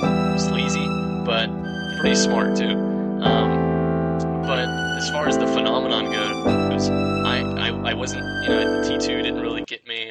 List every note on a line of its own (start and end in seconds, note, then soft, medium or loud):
0.03 3.20 E2 medium
0.03 3.20 E3 medium
0.03 1.55 G3 medium
0.03 1.55 B3 medium
0.03 1.56 E4 medium
0.03 1.56 G4 medium
0.03 0.44 E6 loud
0.45 1.20 E6 loud
1.65 2.81 G6 loud
2.04 3.18 G3 medium
2.04 3.18 B3 medium
2.04 3.19 E4 medium
2.04 3.19 A4 medium
3.25 6.42 E2 medium
3.25 6.42 E3 medium
3.25 4.77 A3 loud
3.25 4.77 C4 medium
3.25 4.77 E4 medium
3.25 4.78 G4 loud
4.45 5.61 F#6 loud
5.25 6.40 A3 medium
5.25 6.40 C4 medium
5.25 6.40 E4 medium
5.25 6.41 G4 medium
6.06 6.43 D6 loud
6.45 9.64 G1 medium
6.45 9.64 G2 medium
6.45 7.99 B3 medium
6.45 7.99 D4 medium
6.45 7.99 E4 medium
6.45 7.99 G4 medium
6.45 6.66 E6 loud
6.89 7.64 E6 loud
8.07 9.26 G6 loud
8.48 9.64 B3 medium
8.48 9.64 D4 medium
8.48 9.64 E4 medium
8.48 9.64 A4 medium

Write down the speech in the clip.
sleazy, but pretty smart too. Um, but as far as the phenomenon goes, I, I, I wasn't, you know, T2 didn't really get me.